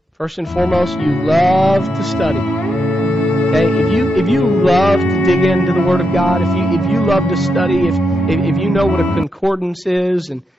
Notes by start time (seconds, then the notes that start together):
0.45 E2 A2 C#4 E4
0.73 A2
0.99 C#3 F#4
1.27 E3
1.54 C#3 E4
1.83 A2
2.13 E2
2.43 A2
2.70 C#3 A4
3.00 E3
3.27 C#3
3.54 A2
3.79 E2
4.04 A2
4.27 C#3 G#4
4.54 E3
4.76 F#2 C#4 F#4
5.04 A2
5.29 C#3
5.55 E3
5.78 C#3 E4
6.06 A2
6.32 F#2
6.57 A2
6.84 C#3 C#4
7.09 E3
7.35 C#3
7.60 A2
7.85 F#2
8.11 A2
8.35 C#3
8.60 E3
8.83 E2 E4
9.10 G#2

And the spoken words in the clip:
First and foremost, you love to study. Okay, if you if you love to dig into the Word of God, if you if you love to study, if if, if you know what a concordance is, and